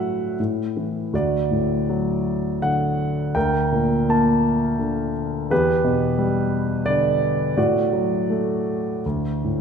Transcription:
Already playing: A2 F#3 F#4 A4 E5 F#5
0.40 A2
0.77 E3
1.13 D2 F#4 D5
1.51 A2
1.89 F#3
2.62 D3 F#5
3.35 D2 A#4 G5
3.72 A#2
4.09 A#3 A5
4.79 D3
5.51 E2 G4 B4
5.84 B2
6.18 G3
6.86 D3 D5
7.57 A2 F#4 D5
7.93 F#3
8.30 A3
9.06 D2
9.44 A2

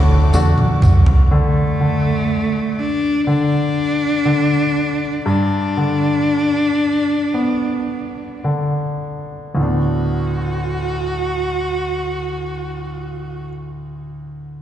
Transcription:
Already playing: D2 A2 D3 A3 D4 F#4 A4 D5 F#5 D6
0.33 E2 A3 D4 F#4, high tom, tambourine
0.58 mid tom
0.82 C2, mid tom, tambourine
1.06 floor tom
1.31 D3
1.36 A3
1.81 D3
2.79 D4
3.27 D3 D4
4.25 D3
5.26 G2 D4
5.77 D3
7.34 B3
8.44 D3
9.55 D2 A2 A3
9.59 B3 D4 F#4

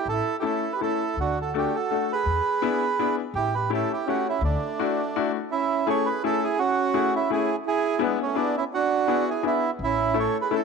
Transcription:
0.05 A1 A4
0.11 E4
0.40 A3 C#4 E4 G4 A4
0.45 E4 A4
0.73 G4 B4
0.81 A3 C#4 E4 A4
1.16 D2
1.20 D4 F#4
1.40 F#4 A4
1.54 A3 D4 F#4 G4 A4
1.75 F#4 A4
1.91 A3 D4 F#4 A4
2.12 G#4 B4
2.26 E2
2.62 B3 D4 E4 G#4
2.99 B3 D4 E4 G#4
3.34 A1 E4 G4
3.55 G4 B4
3.70 A3 C#4 E4 G4 A4
3.91 E4 G4
4.06 A3 C#4 E4 F#4 G4
4.27 C#4 E4
4.40 D2 A3
4.45 D4
4.79 A3 D4 E4 F#4
5.16 A3 D4 E4 F#4
5.51 C#4 E4
5.87 A3 C#4 E4 G#4 A4 C#5
6.06 G#4 B4
6.23 A3 C#4 E4 G#4 A4
6.43 E4 G#4
6.59 C#4 F#4
6.94 A3 C#4 E4 G#4
7.16 C#4 E4
7.30 A3 C#4 E4 G#4
7.66 E4 G#4
7.99 B3 D4 E4 G#4
8.04 G#3
8.22 A3 C#4
8.35 B3 D4 E4 G#4
8.58 C#4 E4
8.74 D4 F#4
9.07 B3 D4 E4 G#4
9.29 E4 G#4
9.43 B3 D4 E4 G#4
9.79 A1
9.84 C#4 E4
10.14 A3 C#4 E4 A4
10.20 A4 C#5
10.41 G#4 B4
10.51 A3 C#4 E4 A4
10.55 E4 A4

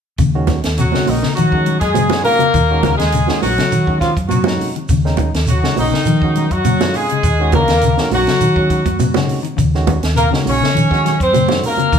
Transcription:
0.18 D#2 C#3, kick, closed hi-hat, shekere
0.35 D#3 G#3 C#4 F#4
0.47 D#3, kick, snare, closed hi-hat, high conga, shekere
0.64 D#2, snare, closed hi-hat
0.78 C3 F#3 F#4, closed hi-hat, shekere
0.92 C#3 D#3 G#3 C#4 F#4, snare, high conga
1.06 A#1 D#3 D#4, open hi-hat, high conga, shekere
1.23 C#3, muted fingered electric bass stroke, snare
1.35 D#3 F3 F#3 F#4, closed hi-hat, shekere
1.52 D#3 G#3 C#4 F#4, kick
1.66 F#3, closed hi-hat, shekere
1.80 F#2 G#3 G#4, kick, snare, closed hi-hat
1.94 C#3, closed hi-hat, high conga, shekere
2.10 D#3 G#3 C#4 F#4, snare, high conga
2.24 C3 A#3 A#4, open hi-hat, shekere
2.39 C#3, closed hi-hat, high conga
2.53 D#2 D#3, kick, closed hi-hat, shekere
2.71 D#3 G#3 C#4 F#4
2.83 C#3, kick, snare, closed hi-hat, high conga, shekere
2.98 D#2 G#3 G#4, snare, closed hi-hat
3.12 C#3, closed hi-hat, shekere
3.27 D#3 G#3 C#4 F#4, snare, high conga
3.41 A#1 F#3 F#4, snare, open hi-hat, high conga, shekere
3.58 C#3, muted fingered electric bass stroke, snare, closed hi-hat
3.72 D#3, closed hi-hat, shekere
3.87 D#3 G#3 C#4 F#4, kick
4.00 D#3 F3 F4, kick, snare, closed hi-hat, shekere
4.17 F#2, kick, closed hi-hat
4.28 C3 F#3 F#4, closed hi-hat, high conga, shekere
4.44 A#2 D#3 G#3 C#4 D#4, snare, high conga
4.60 C3, open hi-hat, shekere
4.76 D#3, closed hi-hat
4.89 D#2 C#3, kick, closed hi-hat, shekere
5.05 D#3 G#3 C#4 D#4, snare
5.17 D#3, kick, closed hi-hat, high conga, shekere
5.34 D#2, snare, closed hi-hat
5.47 C3 F#3 F#4, closed hi-hat, shekere
5.63 C#3 D#3 G#3 C#4 F#4, snare
5.76 A#1 D#3 D#4, open hi-hat, high conga, shekere
5.91 C#3, muted fingered electric bass stroke, snare
6.05 D#3 F3, closed hi-hat, shekere
6.22 D#3 G#3 C#4 F#4, kick
6.35 F#3, closed hi-hat, shekere
6.51 F#2 F#3 F#4, kick, closed hi-hat
6.65 C#3, closed hi-hat, high conga, shekere
6.81 D#3 G#3 C#4 F4, snare, high conga
6.94 C3 G#3 G#4, open hi-hat, shekere
7.09 C#3, closed hi-hat
7.23 D#2, muted clean electric guitar stroke, kick, closed hi-hat, shekere
7.39 D#3 G#3 C#4 F#4
7.52 C#3 A#3 A#4, kick, closed hi-hat, high conga, shekere
7.68 D#2, snare, closed hi-hat
7.81 C#3, closed hi-hat, shekere
7.98 D#3 G#3 C#4 F#4, snare
8.11 A#1 F#3 F#4, open hi-hat, high conga, shekere
8.26 C#3, muted fingered electric bass stroke, snare, closed hi-hat
8.41 D#3, closed hi-hat, shekere
8.56 D#3 G#3 C#4 F#4, kick
8.70 D#3, kick, closed hi-hat, shekere
8.85 F#2, kick, closed hi-hat, high conga
9.00 C3, closed hi-hat, high conga, shekere
9.14 C#3 D#3 G#3 C#4 F#4, snare, high conga
9.28 C3, open hi-hat, shekere
9.43 D#3, closed hi-hat
9.57 D#2 C#3, kick, closed hi-hat, shekere
9.74 D#3 G#3 C#4 F#4, snare
9.87 D#3, kick, closed hi-hat, high conga, shekere
10.03 D#2, snare, closed hi-hat
10.15 C3 A#3 A#4, closed hi-hat, shekere
10.31 C#3 D#3 G#3 C#4 F#4, snare
10.45 A#1 C#4 C#5, open hi-hat, high conga, shekere
10.61 C#3, muted fingered electric bass stroke, snare
10.75 D#3 F3, closed hi-hat, shekere
10.90 D#3 G#3 C#4 F#4, kick, snare
11.05 F#3, snare, closed hi-hat, shekere
11.20 F#2 C4 C5, kick, closed hi-hat
11.33 C#3, closed hi-hat, high conga, shekere
11.48 D#3 G#3 C#4 F#4, snare, high conga
11.63 C3 A#3 A#4, open hi-hat, shekere
11.77 C#3, closed hi-hat, high conga
11.93 D#2 D#3, kick, closed hi-hat, shekere

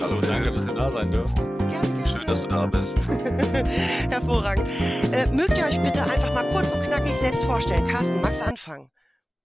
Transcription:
Already playing: D3 G3 C4 F4 A#4
0.00 snare, closed hi-hat
0.11 G2
0.22 D3 G3 C4 F4 A#4, snare, closed hi-hat
0.33 C2 D3 G3 C4 F4 G4
0.45 kick, closed hi-hat
0.56 G2
0.68 D3 G3 C4 F4 A#4, closed hi-hat
0.79 C2
0.91 closed hi-hat
1.02 F2
1.14 kick, closed hi-hat
1.25 A#1
1.36 D3 G3 C4 F4 G4, kick, closed hi-hat
1.59 G2 D3 G3 C4 F4 G4, closed hi-hat
1.82 C3, snare, closed hi-hat
2.05 C2, kick, closed hi-hat
2.27 F2 D3 G3 C4 F4 A#4, closed hi-hat
2.50 G2, closed hi-hat
2.74 G2 D3 G3 C4 F4 A#4, kick, closed hi-hat
2.96 A#1, kick, closed hi-hat
3.08 C3 F3 A#3 D#4 G#4
3.19 closed hi-hat
3.30 F2
3.42 C3 F3 A#3 D#4 A#4, snare, closed hi-hat
3.53 A#1 C3 F3 A#3 D#4 F4
3.65 kick, closed hi-hat
3.77 F2
3.88 C3 F3 A#3 D#4 F4, closed hi-hat
4.00 A#1
4.11 closed hi-hat
4.22 D#2
4.34 kick, snare, closed hi-hat
4.45 G#1
4.57 C3 F3 A#3 D#4 A#4, kick, closed hi-hat
4.79 F2 C3 F3 A#3 D#4 G#4, closed hi-hat
5.03 A#2, snare, closed hi-hat
5.26 A#1, kick, closed hi-hat
5.48 D#2 C3 D#3 F3 A#3 D#4 G#4 D#5, kick, snare
5.61 snare
5.71 F2 F3 F5
5.84 snare
5.94 F2 C3 D3 F3 A#3 D#4 F4 D5, snare
6.06 snare
6.16 C2, kick, closed hi-hat
6.40 C3 F3 A#3 D4 G4, closed hi-hat
6.51 D#2
6.62 snare, closed hi-hat
6.74 F2
6.85 C3 F3 A#3 D#4 G4, muted fretless electric bass stroke, closed hi-hat
6.97 C2
7.08 C3 C5, closed hi-hat
7.20 C2 C3 F3 A#3 D#4 A#4
7.31 A#2 A#4, muted fretless electric bass stroke, closed hi-hat
7.43 C2
7.54 A#2 A#4, closed hi-hat
7.66 C2 C3 F3 A#3 D#4 G4
7.77 F2, kick, closed hi-hat
8.00 C3 F3 A#3 D#4 G4 C5, snare, closed hi-hat
8.23 C2 D#3 D#5, snare, closed hi-hat
8.46 F2 C3 F3 A#3 D#4 G4, closed hi-hat

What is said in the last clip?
Hallo, danke, dass wir da sein dürfen. Gerne, gerne. Schön, dass du da bist. Hervorragend. Äh, mögt ihr euch bitte einfach mal kurz und knackig selbst vorstellen? Carsten, magst du anfangen?